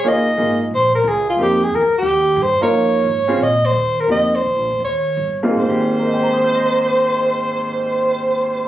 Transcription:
0.04 upright bass C#2, upright piano A#3 D#4 F4 G#4, soprano saxophone D#5
0.37 upright bass G#1, upright piano A#3 D#4 F4 G#4
0.71 upright bass A#1, soprano saxophone C5
0.95 soprano saxophone A#4
1.04 upright bass C#2
1.08 soprano saxophone G#4
1.29 soprano saxophone F4
1.37 upright bass F2, upright piano A#3 C4 D#4 G4
1.42 soprano saxophone G4
1.63 soprano saxophone G#4
1.71 upright bass E2
1.75 soprano saxophone A#4
1.91 muted upright bass stroke
1.98 soprano saxophone G4
2.02 upright bass D#2
2.36 upright bass G2
2.43 soprano saxophone C5
2.58 upright piano A#3 D#4 F4 A#4, soprano saxophone C#5, muted upright bass stroke
2.70 upright bass F2
3.04 upright bass G#2
3.28 upright piano C4 C#4 F4 G#4
3.38 upright bass A#2
3.43 soprano saxophone D#5
3.65 soprano saxophone C5
3.73 upright bass D#2
4.00 soprano saxophone A#4
4.07 upright bass F2, upright piano A#3 C4 D#4 G4, soprano saxophone D#5
4.36 soprano saxophone C5
4.43 upright bass C2
4.56 upright bass A#1
4.69 upright bass F1
4.80 upright bass D#2
4.84 soprano saxophone C#5
5.17 upright bass G1
5.43 upright piano G#2 A#3 C4 D#4 F4
5.51 upright piano G#3
5.57 upright bass G#1, upright piano A#3, soprano saxophone C5, tenor saxophone C5
5.64 upright piano C4
5.70 upright piano G4
5.99 upright piano A#4
6.06 upright piano D#5
6.14 upright piano G5
6.23 upright piano A#5
6.33 upright piano D#6
6.44 upright piano G6
6.55 upright piano A#6

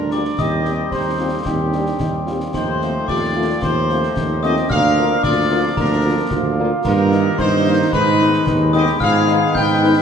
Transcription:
Already playing: tuba D2, trombone section G3 D4, euphonium D4
0.11 french horn section A#3 D4 G4, flute section F4, woodwind section D5, trumpet section D5, glockenspiel D6, snare
0.25 snare
0.38 tuba D#2, trombone section G3 C4, flute section G4, euphonium G4, woodwind section D#5, trumpet section D#5, glockenspiel D#6, concert bass drum, snare
0.65 french horn section G3 C4 G4, euphonium D#4, snare
0.91 tuba D#2, flute section D#4, euphonium G4, woodwind section C5, trumpet section C5, glockenspiel C6, concert bass drum, snare
1.19 french horn section G3 C4 G4, euphonium F4
1.45 tuba D#2, flute section C4, euphonium D#4, woodwind section G4, trumpet section G4, glockenspiel G5, concert bass drum, snare
1.73 french horn section G3 C4 G4, euphonium D4, snare
1.86 snare
2.00 tuba D#2, euphonium D#4, concert bass drum, snare
2.26 french horn section G3 C4 G4, euphonium F4, snare
2.40 snare
2.53 tuba D#2, trombone section F3 A3, flute section D#4, euphonium D#4, woodwind section C5, trumpet section C5, glockenspiel C6, concert bass drum, snare, crash
2.81 french horn section A3 C4 F4, snare
3.07 tuba D#2, flute section F4, euphonium G4, trumpet section D5, woodwind section D5, glockenspiel D6, concert bass drum, snare
3.35 french horn section A3 C4 F4, euphonium F4
3.61 tuba D#2, flute section D#4, trumpet section C5, woodwind section C5, glockenspiel C6, concert bass drum, snare
3.89 french horn section A3 C4 F4, snare
4.03 snare
4.16 tuba D#2, euphonium D#4, concert bass drum, snare
4.42 french horn section A3 C4 F4, euphonium C4, flute section G4, trumpet section D#5, woodwind section D#5, glockenspiel D#6, snare
4.57 snare
4.69 tuba D2, trombone section F3 A#3, euphonium D4, flute section A#4, woodwind section F5, trumpet section F5, glockenspiel F6, concert bass drum, snare
4.97 french horn section A#3 D4 F4, snare
5.23 tuba D2, flute section F4, woodwind section D5, trumpet section D5, glockenspiel D6, concert bass drum, snare
5.51 french horn section A#3 D4 F4
5.77 tuba D2, flute section D4, euphonium F4, trumpet section A#4, woodwind section A#4, glockenspiel A#5, concert bass drum, snare
6.04 french horn section A#3 D4 F4
6.30 tuba D2, concert bass drum, snare
6.58 french horn section A#3 D4 F4
6.84 tuba G2, trombone section D#3 A#3, flute section D#4, woodwind section A#4, trumpet section A#4, glockenspiel A#5, concert bass drum, snare, crash
7.12 french horn section A#3 D#4, snare
7.38 tuba G2, flute section D#4, euphonium D#4, woodwind section C5, trumpet section C5, glockenspiel C6, concert bass drum, snare
7.66 french horn section A#3 D#4
7.92 tuba G#2, trombone section G#3, flute section D#4, woodwind section B4, trumpet section B4, glockenspiel B5, concert bass drum, snare
8.19 french horn section G#3 B3 D#4, snare
8.33 snare
8.46 tuba D#2, euphonium D#4, concert bass drum, snare
8.73 french horn section G#3 B3 D#4, flute section G4, woodwind section D#5, trumpet section D#5, glockenspiel D#6, snare
8.87 snare
9.00 tuba G#2, trombone section D#3 B3, euphonium F4, flute section G#4, woodwind section F5, trumpet section F5, glockenspiel F6, concert bass drum, snare
9.27 french horn section G#3 B3 D#4, euphonium D#4, snare
9.54 tuba G#2, flute section B4, woodwind section G5, trumpet section G5, glockenspiel G6, concert bass drum, snare
9.83 french horn section G#3 B3 D#4

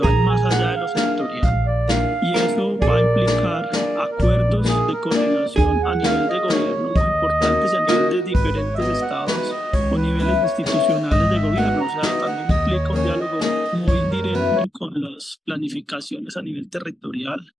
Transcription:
0.03 upright bass A#1, hollow-body jazz guitar G#4, accordion A#5, kick, closed hi-hat
0.30 accordion G#5
0.49 steel-string acoustic guitar A#3 D4 F4 G#4, accordion F#5, snare, closed hi-hat
0.76 accordion F5
0.95 steel-string acoustic guitar A#3 D4 F4 G#4, accordion F5, snare, closed hi-hat
1.20 accordion D#5
1.43 upright bass A#1, accordion F5, kick, closed hi-hat
1.67 accordion D5
1.88 steel-string acoustic guitar A#3 D4 F4 G#4, accordion F5, snare, closed hi-hat
2.34 steel-string acoustic guitar A#3 D4 F4 G#4, hollow-body jazz guitar A#4, snare, closed hi-hat
2.81 upright bass A#1, hollow-body jazz guitar A#4, accordion D5, kick, closed hi-hat
3.25 steel-string acoustic guitar A#3 D4 F4 G#4, snare, closed hi-hat
3.52 accordion F5
3.72 steel-string acoustic guitar A#3 D4 F4 G#4, snare, closed hi-hat
3.76 accordion D5
4.11 accordion A#4
4.19 upright bass A#1, accordion D5, kick, closed hi-hat
4.57 accordion B4
4.64 steel-string acoustic guitar A#3 D4 F4 G#4, accordion G#4, snare, closed hi-hat
4.92 accordion A#4
5.11 steel-string acoustic guitar A#3 D4 F4 G#4, snare, closed hi-hat
5.16 accordion D5
5.56 upright bass D#2, hollow-body jazz guitar G#4, accordion G#5, kick, closed hi-hat
5.83 accordion F#5
6.02 steel-string acoustic guitar A#3 C#4 D#4 F#4, accordion F5, snare, closed hi-hat
6.29 accordion D#5
6.48 steel-string acoustic guitar A#3 C#4 D#4 F#4, accordion C#5, snare, closed hi-hat
6.95 upright bass D#2, accordion D#5, kick, closed hi-hat
7.41 steel-string acoustic guitar A#3 C#4 D#4 F#4, snare, closed hi-hat
7.87 steel-string acoustic guitar A#3 C#4 D#4 F#4, hollow-body jazz guitar F#4, snare, closed hi-hat
8.33 upright bass G#1, accordion B4, kick, ride
8.56 accordion C#5
8.75 accordion D#5 E5
8.79 steel-string acoustic guitar G#3 B3 D#4 F#4, ride
9.02 accordion F#5
9.26 steel-string acoustic guitar G#3 B3 D#4 F#4, accordion B4, snare, ride
9.50 accordion D#5, ride
9.73 upright bass C#2, accordion C#5, kick, ride
9.96 accordion B4
10.18 steel-string acoustic guitar G#3 B3 C#4 E4, accordion B4, ride
10.43 accordion C#5
10.63 steel-string acoustic guitar G#3 B3 C#4 E4, accordion C#5, snare, ride
10.89 ride
11.11 upright bass G#1, accordion D#5, kick, ride
11.34 accordion E5
11.56 steel-string acoustic guitar G#3 B3 D#4 F#4, accordion F#5, ride
11.81 accordion A#5
12.01 steel-string acoustic guitar G#3 B3 D#4 F#4, accordion D#5, snare, ride
12.26 accordion F#5, ride
12.49 upright bass D#2, accordion D#5, kick, ride
12.73 accordion C#5
12.93 steel-string acoustic guitar A#3 C#4 D#4 G#4, accordion C#5, ride
13.21 accordion D#5
13.39 steel-string acoustic guitar A#3 C#4 D#4 G#4, accordion D#5, snare, ride
13.65 ride
13.87 upright bass F#2, accordion C#5, kick, ride
14.11 accordion A#4
14.33 steel-string acoustic guitar B3 C#4 E4 F#4, accordion B4, ride
14.56 accordion C#5

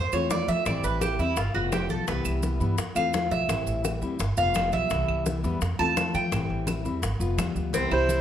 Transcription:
Already playing: upright bass F2, cuban tres C5
0.12 upright bass E2, steel-string acoustic guitar E3 A3 C4 F4, cuban tres C#5, high conga, claves, maracas
0.30 steel-string acoustic guitar A3 C4 F4, cuban tres D5, high bongo, low bongo, high conga, maracas
0.48 upright bass F3, cuban tres E5, high conga, maracas
0.66 upright bass A1, steel-string acoustic guitar E3 G3 C4 E4, cuban tres D5, high bongo, high conga, claves, maracas
0.83 upright bass A1, cuban tres B4, high conga, maracas
1.01 steel-string acoustic guitar E3 C4 E4, cuban tres G4, high bongo, high conga, claves, maracas
1.19 upright bass E2, steel-string acoustic guitar G3 C4 E4, cuban tres E4, high bongo, high conga, maracas
1.36 upright bass G1, cuban tres F4, muted steel-string acoustic guitar stroke, high bongo, high conga, maracas
1.54 upright bass F1, steel-string acoustic guitar B3 F4, cuban tres F#4, high bongo, high conga
1.72 steel-string acoustic guitar G3 B3 F4, cuban tres G4, high bongo, low bongo, high conga, claves, maracas
1.90 upright bass B1, cuban tres A4, high bongo, high conga, maracas
2.07 upright bass C2, steel-string acoustic guitar C3 E3 G3 B3 E4, cuban tres B4, high bongo, maracas
2.25 upright bass C2, high conga, claves, maracas
2.42 steel-string acoustic guitar E3 G3 B3 E4, high bongo, high conga, maracas
2.60 upright bass G2, steel-string acoustic guitar E3 G3 B3 E4, high conga, maracas
2.78 upright bass F2, muted steel-string acoustic guitar stroke, high bongo, high conga, maracas
2.95 upright bass E2, steel-string acoustic guitar E3 A3 C4 F4, cuban tres F5, high conga, claves, maracas
3.13 steel-string acoustic guitar A3 C4 F4, high bongo, low bongo, high conga, maracas
3.31 upright bass B1, cuban tres E5, high conga, maracas
3.48 upright bass A1, steel-string acoustic guitar E3 G3 C4 E4, high bongo, claves, maracas
3.66 upright bass A1, high conga, maracas
3.84 steel-string acoustic guitar E3 G3 C4 E4, high bongo, high conga, claves, maracas
4.02 upright bass D2, steel-string acoustic guitar G3 C4 E4, high bongo, high conga, maracas
4.19 upright bass G1, muted steel-string acoustic guitar stroke, high bongo, high conga, maracas
4.37 upright bass F1, steel-string acoustic guitar B3 F4, cuban tres F5, high bongo, high conga, maracas
4.54 steel-string acoustic guitar G3 B3 F4, high bongo, low bongo, high conga, claves, maracas
4.72 upright bass B1, cuban tres E5, high bongo, high conga, maracas
4.90 upright bass C2, steel-string acoustic guitar C3 E3 G3 B3 E4, high bongo, maracas
5.08 upright bass C2, high conga, claves
5.26 steel-string acoustic guitar E3 G3 B3 E4, high bongo, high conga, maracas
5.43 upright bass E2, steel-string acoustic guitar E3 G3 B3 E4, high conga, maracas
5.61 upright bass F2, muted steel-string acoustic guitar stroke, high bongo, high conga, maracas
5.79 upright bass E2, steel-string acoustic guitar E3 A3 C4 F4, cuban tres A5, high conga, claves
5.97 steel-string acoustic guitar A3 C4 F4, high bongo, low bongo, high conga, maracas
6.14 upright bass F3, cuban tres G5, high conga, maracas
6.31 upright bass A1, steel-string acoustic guitar E3 G3 C4 E4, high bongo, claves, maracas
6.50 upright bass A1, high conga
6.67 steel-string acoustic guitar E3 G3 C4 E4, high bongo, high conga, claves, maracas
6.85 upright bass E2, steel-string acoustic guitar G3 C4 E4, high bongo, high conga, maracas
7.02 upright bass G1, muted steel-string acoustic guitar stroke, high bongo, high conga, maracas
7.20 upright bass F1, steel-string acoustic guitar B3 F4, high bongo, high conga, maracas
7.38 upright bass E2, steel-string acoustic guitar G3 B3 F4, high bongo, low bongo, high conga, claves, maracas
7.55 upright bass D2, high bongo, high conga, maracas
7.73 upright bass C2, steel-string acoustic guitar C3 E3 G3 B3 E4, cuban tres C4, cowbell, high conga, maracas
7.91 upright bass C2, cuban tres E4, nylon-string guitar G4, clarinet C5, cowbell, high conga, claves
8.09 steel-string acoustic guitar E3 G3 B3 E4, cowbell, high conga, maracas

